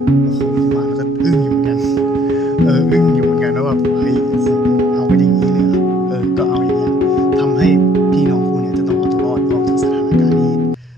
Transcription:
handpan
0.07 C#3 C#4
0.41 G#4
0.57 C#4
0.71 G#4
1.20 C#4
1.33 G#4
1.51 C#4
1.65 G#4
1.84 C#4
1.97 G#4
2.15 C#4
2.30 G#4
2.58 E3 B3
2.92 G#4
3.08 B3
3.23 G#4
3.72 B3
3.85 G#4
4.02 C#4
4.16 G#4
4.34 B3
4.46 G#4
4.65 B3
4.79 G#4
5.09 F#3 C#4
5.42 G#4
5.59 C#4
5.74 F#4
6.23 C#4
6.38 F#4
6.55 C#4
6.69 G#4
6.87 C#4
7.01 F#4
7.18 C#4
7.32 G#4
7.61 F#3 C#4
7.95 G#4
8.12 C#4
8.26 F#4
8.74 C#4
8.90 F#4
9.05 C#4
9.19 G#4
9.37 C#4
9.51 F#4
9.67 C#4
9.83 G#4
10.12 E3 B3
10.31 G#4

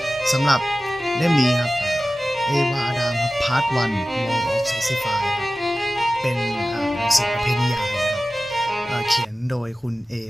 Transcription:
violin
0.03 D#5
0.22 C5
0.40 A#4
0.61 G#4
0.81 G4
1.02 F4
1.25 G#4
1.44 D#5
1.65 F5
1.82 D#5
2.01 D5
2.19 C5
2.36 A#4
2.54 F4
2.75 G#4
2.94 D#5
3.13 F5
3.33 D5
3.53 A#4
3.70 G4
3.90 D#4
4.08 C4
4.29 A#4
4.47 C#5
4.67 E5
4.84 C5
5.03 A#4
5.22 G#4
5.39 G4
5.58 F4
5.78 G#4
5.98 A#4
6.16 C5
6.36 G#4
6.57 F4
6.76 D4
6.97 A#3
7.17 G#3
7.39 G#4
7.59 A#4
7.79 C5
7.96 D#5
8.15 D5
8.33 C5
8.52 A#4
8.70 G#3
8.88 G#4
9.07 A#4

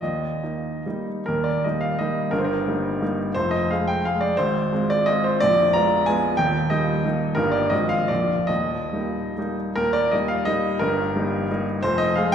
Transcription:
grand piano
0.01 D#2 D#5
0.43 A#3 D#4
0.86 G3 A#3 D#4
1.26 D#1 D#2 A#4
1.44 D5
1.64 G3 A#3 D#4 D#5
1.81 F5
1.99 G3 A#3 D#4 D#5
2.31 G1 G2 A#4
2.38 C5
2.44 A#4
2.68 G3 A#3 D#4
3.02 G3 A#3 D#4
3.34 F1 F2 C5
3.51 D#5
3.70 G#3 G#4 F5
3.88 G5
4.05 G#3 G#4 F5
4.21 D5
4.37 G#1 G#2 C5
4.73 G#3 C4 F4
4.90 D5
5.06 G#3 C4 F4 D#5
5.24 C5
5.40 A#0 A#1 D5
5.73 G#3 B3 F4 A#5
6.06 G#3 B3 F4 G#5
6.37 D#1 D#2 G5
6.70 G3 A#3 D#4 D#5
7.04 G3 A#3 D#4
7.35 G1 G2 G3 A#3 D#4 A#4
7.52 D5
7.70 G#1 G#2 F3 C4 F4 D#5
7.89 F5
8.08 A#0 A#1 F3 A#3 F4 D5
8.47 D#1 D#2 D#5
8.93 G3 A#3 D#4
9.38 G3 A#3 D#4
9.76 D#1 D#2 A#4
9.93 D5
10.11 G3 A#3 D#4 D#5
10.28 F5
10.45 G3 A#3 D#4 D#5
10.79 G1 G2 A#4
11.16 G3 A#3 D#4
11.51 G3 A#3 D#4
11.83 F1 F2 C5
11.98 D#5
12.15 G#3 F4 G#4 F5

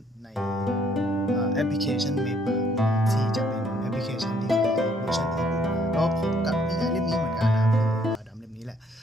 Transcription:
nylon-string guitar
0.36 G2
0.67 B3
0.96 D4
1.28 B3
1.58 D4
1.88 B3
2.17 G4
2.46 B3
2.77 A2
3.07 G3
3.36 C4
3.65 G3
3.92 C4
4.21 G3
4.49 E4 E5
4.64 D5
4.78 G3 C5
5.08 E2
5.37 E3
5.64 G3
5.93 E3
6.23 G3
6.52 E3
6.81 B3
7.11 E3
7.41 A2
7.73 C4
8.04 E4

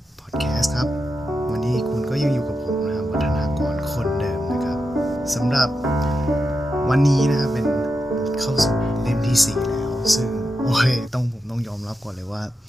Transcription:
grand piano
0.33 D2
0.81 D4
1.28 F#4
1.74 A3
2.21 D4
2.68 A3
3.14 D2
3.60 D4
4.04 G4
4.49 B3
4.95 D4
5.40 B3
5.84 D2
6.28 D4
6.72 F#4
7.19 A3
7.65 D4
8.10 A3
8.58 A1
9.06 C#4
9.55 G4
10.05 A3
10.59 C#4

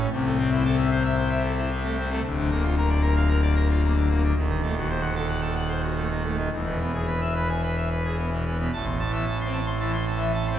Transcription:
pipe organ
0.11 C2 C3
0.25 A3
0.38 C4
0.51 E4
0.65 A4
0.78 E5
0.91 C5
1.04 E5
1.17 C5
1.31 E5
1.44 A4
1.58 E4
1.71 C4
1.84 A3
1.98 C4
2.11 A3
2.23 D1 D2
2.38 D3
2.51 A#3
2.63 F4
2.77 A#4
2.89 D5
3.02 A#4
3.16 F5
3.29 A#4
3.42 D5
3.55 A#4
3.70 F4
3.83 A#3
3.96 D3
4.10 A#3
4.23 D3
4.36 D#1 D#2
4.49 D#3
4.62 A3
4.76 F#4
4.90 C5
5.01 F#5
5.16 A4
5.29 F#5
5.41 A4
5.55 F#5
5.69 C5
5.82 F#4
5.97 A3
6.10 D#3
6.23 A3
6.37 D#3
6.51 E1 E2
6.66 B2
6.79 B3
6.94 G#4
7.07 B4
7.21 E5
7.35 B4
7.49 G#5
7.63 B4
7.76 E5
7.90 B4
8.04 G#4
8.17 B3
8.32 B2
8.45 B3
8.59 B2
8.73 A1 A2 A5
8.86 C6
9.00 A5
9.09 E3
9.14 E5
9.27 A5
9.41 C4 C6
9.53 A5
9.66 C6
9.80 E3 A5
9.93 C6
10.07 A5
10.15 E3
10.21 E5
10.34 A5
10.47 C6
10.51 C4

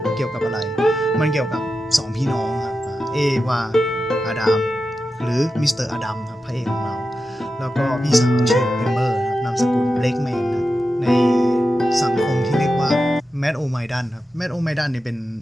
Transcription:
steel-string acoustic guitar
Already playing: A3
0.04 A2 C5
0.41 A4
0.78 A4
1.14 A2
1.53 E4
2.26 A2 E4 G4
3.00 E4
3.36 A2
3.74 A4
4.10 C5
4.46 A2 A4
5.20 E4
5.55 A2
5.92 E4
6.66 A2 E4 G4
7.40 E4
7.76 C#3
8.12 B2 A4
8.48 A2 C5
8.85 G2 G4
9.59 B3
9.96 G2
10.33 F4
11.05 G2 B3 F4 G4
11.80 G4
12.16 G2 A4
12.53 F2 G4
12.89 E2 D4

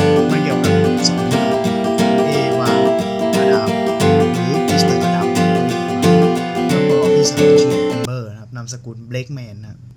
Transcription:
steel-string acoustic guitar
Already playing: G2 D3 F3
0.00 B3 D4 G4
0.16 F3 B3 D4 G4
0.29 F3 B3 D4 G4
0.50 F3 B3 D4 G4
0.64 G2 D3 F3 B3 D4 G4
0.84 F3 B3 D4 G4
0.97 F3 B3 D4 G4
1.18 F3 B3 D4 G4
1.31 C3 G3 A#3 E4 G4
1.51 A#3 E4 G4
1.64 G3 A#3 E4 G4
1.84 A#3 E4 G4
1.98 C3 G3 A#3 E4 G4
2.18 A#3 E4 G4
2.32 G3 A#3 E4 G4
2.51 A#3 E4 G4
2.65 C3 G3 A#3 E4 G4
2.85 A#3 E4 G4
2.99 G3 A#3 E4 G4
3.19 A#3 E4 G4
3.33 C3 G3 A#3 E4 G4
3.53 A#3 E4 G4
3.66 G3 A#3 E4 G4
3.86 A#3 E4 G4
4.00 G2 D3 F3 B3 F4 G4
4.20 F3 B3 F4 G4
4.34 F3 B3 F4 G4
4.54 F3 B3 F4 G4
4.68 G2 D3 F3 B3 F4 G4
4.88 F3 B3 F4 G4
5.01 F3 B3 F4 G4
5.21 F3 B3 F4 G4
5.35 G2 D3 F3 B3 F4 G4
5.55 F3 B3 F4 G4
5.69 F3 B3 F4 G4
5.88 F3 B3 F4 G4
6.02 G2 D3 F3 B3 F4 G4
6.22 F3 B3 F4 G4
6.35 F3 B3 F4 G4
6.55 F3 B3 F4 G4
6.69 D3 F#3 C4 D4 A4
6.89 C4 D4 A4
7.03 F#3 C4 D4 A4
7.23 C4 D4 A4
7.37 D3 F#3 C4 D4 A4
7.56 C4 D4 A4
7.70 F#3 C4 D4 A4
7.90 C4 D4 A4

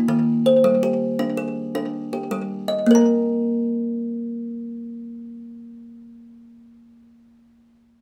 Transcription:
kalimba
Already playing: D#4
0.08 D#3
0.46 C5
0.64 G3
0.83 G4
1.19 D4
1.37 G#4
1.75 D4
2.13 G4
2.31 G3
2.68 D#5
2.86 A#3
2.91 A#4
2.95 A#5

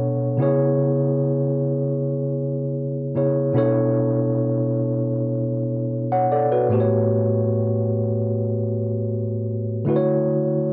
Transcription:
tine electric piano
Already playing: B2 B3 D4 A4 C#5
0.38 C#3 B3 E4 G#4
0.42 C#5
3.15 C#3 B3 E4 G#4 C#5
3.53 B2 B3 D4 E4 A4
3.58 C#5
6.12 C#5 F#5
6.32 A4 D5
6.52 F#4 B4
6.69 A2 A3 B3 F#4 G4
6.74 C5
6.80 C#5
9.85 D3 A3 E4 F#4
9.90 B4
9.96 C#5

